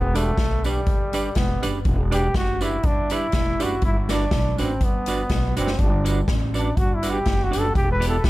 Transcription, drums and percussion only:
0.15 closed hi-hat medium
0.15 tambourine medium
0.38 kick loud
0.38 snare loud
0.38 closed hi-hat medium
0.64 closed hi-hat medium
0.64 tambourine medium
0.86 kick loud
0.86 closed hi-hat medium
1.13 closed hi-hat loud
1.13 tambourine medium
1.35 kick loud
1.35 snare loud
1.35 closed hi-hat medium
1.63 closed hi-hat loud
1.63 tambourine medium
1.85 kick loud
1.85 closed hi-hat medium
2.12 closed hi-hat loud
2.12 tambourine medium
2.34 kick loud
2.34 snare loud
2.34 closed hi-hat medium
2.61 closed hi-hat medium
2.61 tambourine medium
2.83 kick loud
2.83 closed hi-hat medium
3.10 closed hi-hat loud
3.10 tambourine medium
3.32 kick loud
3.32 snare loud
3.32 closed hi-hat medium
3.60 closed hi-hat medium
3.60 tambourine medium
3.82 kick loud
3.82 closed hi-hat medium
4.09 snare medium
4.09 closed hi-hat medium
4.09 tambourine medium
4.31 kick loud
4.31 snare loud
4.31 closed hi-hat medium
4.58 closed hi-hat medium
4.58 tambourine medium
4.81 kick loud
4.81 closed hi-hat medium
5.06 closed hi-hat loud
5.06 tambourine medium
5.29 kick loud
5.29 snare loud
5.29 closed hi-hat medium
5.57 closed hi-hat medium
5.57 tambourine medium
5.67 snare medium
5.79 kick loud
5.79 closed hi-hat medium
6.06 closed hi-hat loud
6.06 tambourine medium
6.28 kick loud
6.28 snare loud
6.28 closed hi-hat medium
6.54 closed hi-hat medium
6.54 tambourine medium
6.77 kick loud
6.77 closed hi-hat medium
7.03 closed hi-hat loud
7.03 tambourine medium
7.26 kick loud
7.26 snare loud
7.26 closed hi-hat medium
7.53 closed hi-hat medium
7.53 tambourine medium
7.75 kick loud
7.75 closed hi-hat medium
8.02 closed hi-hat loud
8.02 tambourine medium
8.24 kick loud
8.24 snare loud
8.24 closed hi-hat medium

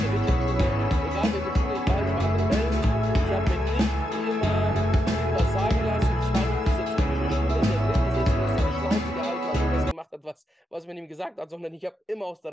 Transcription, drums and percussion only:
0.16 closed hi-hat soft
0.27 kick medium
0.27 closed hi-hat medium
0.47 closed hi-hat medium
0.60 kick loud
0.60 closed hi-hat loud
0.80 closed hi-hat soft
0.91 kick medium
0.91 closed hi-hat medium
1.11 closed hi-hat medium
1.23 snare loud
1.23 closed hi-hat medium
1.55 kick loud
1.55 closed hi-hat medium
1.75 closed hi-hat soft
1.87 kick loud
1.87 closed hi-hat medium
2.07 closed hi-hat soft
2.20 closed hi-hat medium
2.38 closed hi-hat soft
2.51 snare loud
2.51 closed hi-hat medium
2.71 snare soft
2.82 kick medium
2.82 closed hi-hat medium
3.03 closed hi-hat medium
3.15 kick loud
3.15 closed hi-hat loud
3.47 kick loud
3.47 closed hi-hat medium
3.66 closed hi-hat medium
3.79 snare loud
3.79 closed hi-hat loud
4.11 closed hi-hat medium
4.31 closed hi-hat soft
4.43 closed hi-hat loud
4.76 closed hi-hat medium
4.93 kick medium
4.93 closed hi-hat soft
5.07 snare loud
5.07 closed hi-hat medium
5.38 kick medium
5.38 closed hi-hat medium
5.58 closed hi-hat medium
5.71 kick loud
5.71 closed hi-hat loud
6.02 kick medium
6.02 closed hi-hat medium
6.22 closed hi-hat medium
6.34 snare loud
6.34 closed hi-hat medium
6.53 closed hi-hat soft
6.66 kick medium
6.66 closed hi-hat medium
6.86 closed hi-hat soft
6.98 kick loud
6.98 closed hi-hat medium
7.31 closed hi-hat medium
7.49 closed hi-hat medium
7.62 snare loud
7.62 closed hi-hat medium
7.94 kick medium
7.94 closed hi-hat medium
8.14 closed hi-hat medium
8.26 kick loud
8.26 closed hi-hat loud
8.47 closed hi-hat soft
8.58 kick medium
8.58 closed hi-hat medium
8.78 closed hi-hat medium
8.90 snare loud
8.90 closed hi-hat medium
9.23 closed hi-hat medium
9.42 closed hi-hat soft
9.54 closed hi-hat loud
9.74 closed hi-hat soft
9.87 closed hi-hat medium

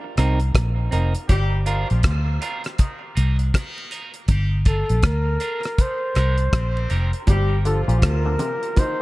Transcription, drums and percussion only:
0.17 cross-stick medium
0.17 closed hi-hat medium
0.40 closed hi-hat soft
0.55 kick loud
0.55 cross-stick loud
0.55 closed hi-hat medium
0.92 closed hi-hat medium
1.15 closed hi-hat medium
1.29 kick loud
1.29 closed hi-hat medium
1.29 high bongo medium
1.66 closed hi-hat medium
1.90 closed hi-hat soft
2.03 kick loud
2.03 cross-stick loud
2.03 closed hi-hat medium
2.42 closed hi-hat medium
2.42 low bongo medium
2.64 cross-stick medium
2.64 closed hi-hat medium
2.78 kick loud
2.78 closed hi-hat medium
2.78 high bongo medium
3.17 closed hi-hat medium
3.17 high bongo medium
3.39 closed hi-hat soft
3.54 kick loud
3.54 cross-stick loud
3.54 closed hi-hat loud
3.78 high bongo soft
3.91 closed hi-hat medium
3.91 low bongo medium
4.14 closed hi-hat medium
4.28 kick loud
4.28 closed hi-hat medium
4.28 high bongo medium
4.65 kick medium
4.65 closed hi-hat medium
4.89 closed hi-hat soft
5.02 kick loud
5.02 cross-stick loud
5.02 closed hi-hat medium
5.40 closed hi-hat medium
5.40 low bongo medium
5.63 cross-stick medium
5.63 closed hi-hat soft
5.78 kick loud
5.78 closed hi-hat medium
5.78 high bongo medium
6.15 cross-stick medium
6.15 closed hi-hat medium
6.15 high bongo medium
6.38 closed hi-hat soft
6.53 kick loud
6.53 cross-stick loud
6.53 closed hi-hat medium
6.77 high bongo soft
6.90 closed hi-hat medium
6.90 low bongo medium
7.13 closed hi-hat medium
7.27 kick medium
7.27 closed hi-hat medium
7.27 high bongo medium
7.65 closed hi-hat medium
7.89 closed hi-hat medium
8.02 kick loud
8.02 cross-stick loud
8.02 closed hi-hat medium
8.39 closed hi-hat medium
8.39 low bongo medium
8.63 closed hi-hat soft
8.76 kick loud
8.76 closed hi-hat medium
8.76 high bongo medium

